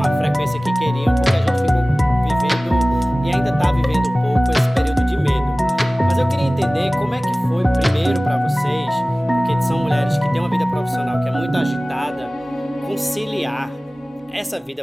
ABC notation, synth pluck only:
X:1
M:4/4
L:1/8
Q:1/4=146
K:Bm
V:1 name="Synth pluck" clef=bass
[B,,C,B,] D, B,, F, B,, B, B,, C | B,, D, B,, F, B,, B, B,, C, | B,, D, B,, F, B,, B, B,, C | B, D, C, F, B,, B, B,, C, |
B,, D, B,, F, B,, B, B,, C | B,, D, B,, F, B,, B, B,, C, | B,, D, B,, F, B,, B, B,, C | [D,F,B,C]8- |
[D,F,B,C]8 |]